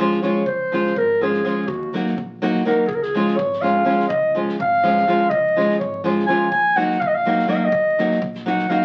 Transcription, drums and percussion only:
0.00 snare soft
0.11 snare soft
0.23 snare soft
0.46 kick medium
0.73 snare soft
0.86 snare soft
0.96 kick medium
1.22 snare soft
1.33 snare soft
1.46 snare soft
1.68 kick medium
1.95 snare soft
2.06 snare soft
2.18 kick medium
2.44 snare soft
2.55 snare soft
2.67 snare soft
2.89 kick loud
3.02 snare soft
3.15 snare soft
3.28 snare soft
3.39 kick loud
3.53 snare soft
3.65 snare soft
3.88 snare soft
4.00 snare soft
4.10 kick loud
4.49 snare soft
4.60 kick loud
4.86 snare soft
4.97 snare soft
5.08 snare soft
5.31 kick medium
5.59 snare soft
5.70 snare soft
5.81 kick medium
6.07 snare soft
6.19 snare soft
6.29 snare soft
6.52 kick medium
6.78 snare soft
6.91 snare soft
7.02 kick medium
7.28 snare soft
7.39 snare soft
7.50 snare soft
7.72 kick medium
7.98 snare soft
8.11 snare soft
8.22 kick medium
8.35 snare soft
8.47 snare soft
8.59 snare soft
8.69 snare soft

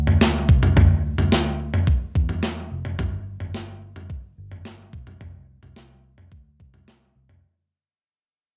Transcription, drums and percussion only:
0.07 floor tom soft
0.21 snare medium
0.49 kick medium
0.63 floor tom medium
0.77 kick loud
0.77 floor tom medium
1.18 floor tom soft
1.32 snare medium
1.74 floor tom medium
1.87 kick medium
2.15 kick medium
2.29 floor tom soft
2.43 snare loud
2.85 floor tom medium
2.99 kick medium
2.99 floor tom medium
3.40 floor tom soft
3.54 snare medium
3.96 floor tom medium
4.10 kick medium
4.51 floor tom soft
4.65 snare loud
4.93 kick medium
5.07 floor tom medium
5.21 kick medium
5.21 floor tom loud
5.63 floor tom soft
5.76 snare medium
6.18 floor tom medium
6.32 kick medium
6.60 kick medium
6.74 floor tom soft
6.88 snare loud
7.29 floor tom medium

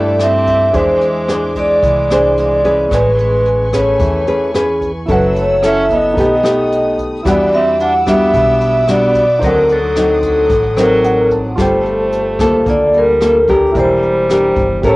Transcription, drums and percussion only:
0.19 cross-stick medium
0.19 closed hi-hat soft
0.47 kick soft
0.47 closed hi-hat soft
0.74 kick medium
0.74 closed hi-hat medium
1.01 closed hi-hat soft
1.28 cross-stick medium
1.28 closed hi-hat soft
1.55 kick soft
1.55 closed hi-hat soft
1.83 kick medium
1.83 closed hi-hat medium
2.10 cross-stick medium
2.10 closed hi-hat soft
2.37 closed hi-hat soft
2.64 kick soft
2.64 closed hi-hat soft
2.91 kick medium
2.91 cross-stick medium
2.91 closed hi-hat medium
3.19 closed hi-hat soft
3.46 closed hi-hat soft
3.73 kick soft
3.73 cross-stick medium
3.73 closed hi-hat soft
4.00 kick medium
4.00 closed hi-hat medium
4.27 closed hi-hat soft
4.54 cross-stick medium
4.54 closed hi-hat soft
4.81 kick soft
4.81 closed hi-hat soft
5.08 kick medium
5.08 closed hi-hat soft
5.36 closed hi-hat soft
5.63 cross-stick medium
5.63 closed hi-hat soft
5.90 kick soft
5.90 closed hi-hat soft
6.17 kick medium
6.17 closed hi-hat medium
6.45 cross-stick medium
6.45 closed hi-hat soft
6.72 closed hi-hat soft
6.98 kick soft
6.98 closed hi-hat soft
7.25 kick medium
7.25 cross-stick medium
7.25 closed hi-hat medium
7.52 closed hi-hat soft
7.80 closed hi-hat soft
8.07 kick soft
8.07 cross-stick medium
8.07 closed hi-hat soft
8.33 kick medium
8.33 closed hi-hat medium
8.61 closed hi-hat soft
8.87 cross-stick medium
8.87 closed hi-hat soft
9.15 kick soft
9.15 closed hi-hat soft
9.42 kick medium
9.42 closed hi-hat medium
9.69 closed hi-hat soft
9.95 cross-stick medium
9.95 closed hi-hat soft
10.22 kick soft
10.22 closed hi-hat soft
10.50 kick medium
10.50 closed hi-hat medium
10.77 cross-stick medium
10.77 closed hi-hat soft
11.04 closed hi-hat soft
11.30 kick soft
11.30 closed hi-hat soft
11.58 kick medium
11.58 cross-stick medium
11.58 closed hi-hat soft
11.85 closed hi-hat soft
12.12 closed hi-hat soft
12.39 kick medium
12.39 cross-stick medium
12.39 closed hi-hat soft
12.66 kick medium
12.66 closed hi-hat soft
12.94 closed hi-hat soft
13.21 cross-stick medium
13.21 closed hi-hat soft
13.48 kick medium
13.48 closed hi-hat soft
13.75 kick medium
13.75 closed hi-hat soft
14.02 closed hi-hat soft
14.30 cross-stick medium
14.30 closed hi-hat soft
14.56 kick medium
14.56 closed hi-hat soft
14.83 kick medium
14.83 closed hi-hat soft

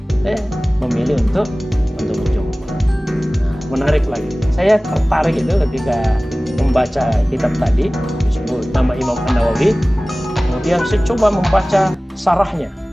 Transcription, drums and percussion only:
0.10 kick loud
0.10 closed hi-hat medium
0.37 closed hi-hat medium
0.52 closed hi-hat soft
0.64 kick loud
0.64 closed hi-hat medium
0.91 closed hi-hat medium
1.06 closed hi-hat soft
1.18 kick loud
1.18 closed hi-hat medium
1.45 closed hi-hat medium
1.60 closed hi-hat soft
1.72 kick loud
1.72 closed hi-hat medium
1.87 closed hi-hat soft
1.99 closed hi-hat medium
2.14 closed hi-hat soft
2.26 kick loud
2.26 closed hi-hat medium
2.53 closed hi-hat medium
2.68 closed hi-hat soft
2.80 kick loud
2.80 closed hi-hat medium
3.07 closed hi-hat medium
3.22 closed hi-hat soft
3.34 kick loud
3.34 closed hi-hat medium
3.61 closed hi-hat medium
3.76 closed hi-hat soft
3.88 kick loud
3.88 closed hi-hat medium
4.04 closed hi-hat soft
4.15 closed hi-hat medium
4.31 closed hi-hat soft
4.42 kick loud
4.42 closed hi-hat medium
4.69 closed hi-hat medium
4.85 closed hi-hat soft
4.96 kick loud
4.96 closed hi-hat medium
5.24 closed hi-hat medium
5.39 closed hi-hat soft
5.50 kick loud
5.50 closed hi-hat medium
5.77 closed hi-hat medium
5.93 closed hi-hat soft
6.04 kick loud
6.04 closed hi-hat medium
6.20 closed hi-hat soft
6.32 closed hi-hat medium
6.47 closed hi-hat soft
6.58 kick loud
6.58 closed hi-hat medium
6.74 closed hi-hat soft
6.86 closed hi-hat medium
7.01 closed hi-hat soft
7.12 kick loud
7.12 closed hi-hat medium
7.40 closed hi-hat medium
7.55 closed hi-hat soft
7.66 kick loud
7.66 closed hi-hat medium
7.82 closed hi-hat soft
7.94 closed hi-hat medium
8.09 closed hi-hat soft
8.20 kick loud
8.20 closed hi-hat medium
8.35 closed hi-hat soft
8.47 closed hi-hat medium
8.62 closed hi-hat soft
8.74 kick loud
8.74 closed hi-hat medium
9.01 open hi-hat medium
9.16 closed hi-hat soft
9.28 kick loud
9.28 clap loud
9.28 closed hi-hat medium
9.56 open hi-hat loud
9.71 closed hi-hat soft
9.82 kick loud
9.82 closed hi-hat medium
10.09 open hi-hat medium
10.24 closed hi-hat soft
10.37 kick loud
10.37 clap loud
10.37 closed hi-hat medium
10.52 closed hi-hat soft
10.64 open hi-hat medium
10.79 closed hi-hat soft
10.91 kick loud
10.91 closed hi-hat medium
11.18 open hi-hat medium
11.33 closed hi-hat soft
11.45 kick loud
11.45 clap loud
11.45 closed hi-hat medium
11.60 open hi-hat medium
11.72 open hi-hat medium
11.87 closed hi-hat soft

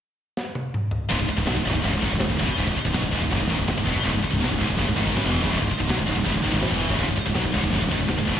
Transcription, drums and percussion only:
0.37 snare medium
0.55 high tom medium
0.74 mid tom medium
0.91 floor tom medium
1.10 kick medium
1.10 ride medium
1.20 kick medium
1.29 kick medium
1.29 ride medium
1.38 kick medium
1.47 kick medium
1.47 snare loud
1.47 ride medium
1.56 kick medium
1.66 kick medium
1.66 ride medium
1.75 kick medium
1.84 kick medium
1.84 ride medium
1.93 kick medium
2.02 kick medium
2.02 ride medium
2.12 kick medium
2.20 kick medium
2.20 snare loud
2.20 ride loud
2.30 kick medium
2.39 kick medium
2.39 ride medium
2.49 kick medium
2.58 kick medium
2.58 ride loud
2.67 kick medium
2.76 kick medium
2.76 ride medium
2.85 kick medium
2.94 kick medium
2.94 snare loud
2.94 ride medium
3.04 kick medium
3.13 kick medium
3.13 ride medium
3.22 kick medium
3.31 kick medium
3.31 ride medium
3.41 kick medium
3.50 kick medium
3.50 ride medium
3.59 kick medium
3.68 kick medium
3.68 snare loud
3.68 ride loud
3.78 kick medium
3.87 kick medium
3.87 ride medium
3.96 kick medium
4.05 kick medium
4.05 ride loud
4.15 kick medium
4.24 kick medium
4.24 ride medium
4.34 kick medium
4.43 kick medium
4.43 snare loud
4.43 ride medium
4.52 kick medium
4.61 kick medium
4.61 ride medium
4.70 kick medium
4.79 kick medium
4.79 ride loud
4.89 kick medium
4.98 kick medium
4.98 ride medium
5.07 kick medium
5.16 kick medium
5.16 snare loud
5.16 ride loud
5.26 kick medium
5.35 kick medium
5.35 ride medium
5.44 kick medium
5.53 kick medium
5.53 ride loud
5.62 kick medium
5.71 kick medium
5.71 ride medium
5.80 kick medium
5.90 kick medium
5.90 snare loud
5.90 ride medium
5.99 kick medium
6.08 kick medium
6.08 ride medium
6.17 kick medium
6.26 kick medium
6.26 ride loud
6.36 kick medium
6.45 kick medium
6.45 ride medium
6.54 kick medium
6.63 kick medium
6.63 snare loud
6.63 ride medium
6.72 kick medium
6.81 kick medium
6.81 ride medium
6.90 kick medium
6.99 kick medium
6.99 crash loud
7.08 kick medium
7.17 kick medium
7.17 ride medium
7.27 kick medium
7.35 kick medium
7.35 snare loud
7.35 ride medium
7.45 kick medium
7.53 kick medium
7.53 ride medium
7.63 kick medium
7.73 kick medium
7.73 ride medium
7.82 kick medium
7.91 kick medium
7.91 ride medium
8.00 kick medium
8.09 kick medium
8.09 snare loud
8.09 ride loud
8.19 kick medium
8.28 kick medium
8.28 ride medium

